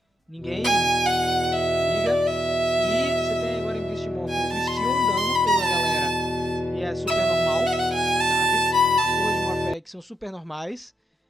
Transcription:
0.38 E2 B2
0.64 G#5
1.06 F#5
1.43 F#5
1.52 E5
2.06 D5
2.27 E5
4.29 G#5
4.52 A5
4.67 C6
4.77 B5
5.17 C6
5.35 B5
5.47 A#5
5.66 A5
7.07 E6
7.12 E5
7.66 F#5
7.72 E5
7.79 F#5
7.93 G#5
8.20 A5
8.74 B5
8.98 E2 B2 A5

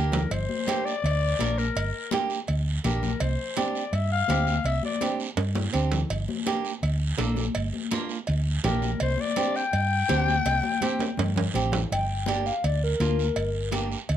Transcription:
Already playing: D2 A#3 D4 G4 A#4
0.12 low conga, low timbale, short guiro
0.31 G1 C5, cowbell, high conga, long guiro
0.49 high conga
0.67 A#3 D4 G4, cowbell, high conga, short guiro
0.85 D5, short guiro
1.03 D2, cowbell, high conga, long guiro
1.39 A#1 A#3 D4 A#4, cowbell, high conga, short guiro
1.58 A#4, short guiro
1.75 G1, cowbell, high conga, long guiro
2.11 A#3 D4 G4, cowbell, high conga, short guiro
2.30 short guiro
2.47 D2, cowbell, high conga, long guiro
2.84 A#1 A#3 D4 G4 A#4, cowbell, high conga, low conga, short guiro
3.03 high conga, low conga, short guiro
3.20 C2 C5, cowbell, high conga, long guiro
3.56 C4 D4 G4 D5, cowbell, high conga, short guiro
3.75 short guiro
3.93 G2 E5, cowbell, high conga, long guiro
4.12 F5
4.28 D2 C4 D4 G4, cowbell, high conga, low timbale, short guiro
4.47 high conga, short guiro
4.64 C2 E5, cowbell, high conga, long guiro
4.83 D5, high conga
5.01 C4 D4 G4, cowbell, high conga, short guiro
5.20 short guiro
5.37 G2, cowbell, high conga, high timbale, long guiro
5.55 high conga, low timbale
5.73 D2 C4 D4 G4, cowbell, short guiro
5.92 low conga, low timbale, short guiro
6.10 G1, cowbell, high conga, long guiro
6.29 high conga
6.46 A#3 D4 G4, cowbell, high conga, short guiro
6.65 short guiro
6.82 D2, cowbell, high conga, long guiro
7.17 A#1 A#3 D4 A4, cowbell, high conga, low timbale, short guiro
7.36 high conga, short guiro
7.54 G1, cowbell, high conga, long guiro
7.73 high conga
7.91 A#3 D4 F4, cowbell, high conga, short guiro
8.09 short guiro
8.27 D2, cowbell, high conga, long guiro
8.64 A#1 A#3 D4 G4 A#4, cowbell, high conga, low conga, low timbale, short guiro
8.82 high conga, short guiro
9.00 C2 C5, cowbell, high conga, long guiro
9.17 D5, high conga
9.36 C4 D4 G4, cowbell, high conga, short guiro
9.56 G5, short guiro
9.73 G2, cowbell, high conga, long guiro
10.09 D2 C4 D4 G4, cowbell, high conga, short guiro
10.27 high conga, short guiro
10.46 C2, cowbell, high conga, long guiro
10.63 high conga
10.81 C4 D4 G4, cowbell, high conga, short guiro
10.99 high conga, high timbale, short guiro
11.17 G2, cowbell, low conga, high timbale, long guiro
11.36 low conga, high timbale
11.53 A1 C4 D4 G4, cowbell, low conga, short guiro
11.72 low conga, low timbale, short guiro
11.90 G1 G5, cowbell, high conga, long guiro
12.26 A#3 D4 G4 D5, cowbell, high conga, short guiro
12.46 F5, short guiro
12.64 D2 D5, cowbell, high conga, long guiro
12.84 A#4
13.00 D2 A#3 D4 F4, cowbell, high conga, short guiro
13.19 short guiro
13.36 G1, cowbell, high conga, long guiro
13.71 A#3 D4 G4, cowbell, high conga, short guiro
13.92 short guiro
14.09 D2, cowbell, high conga, long guiro

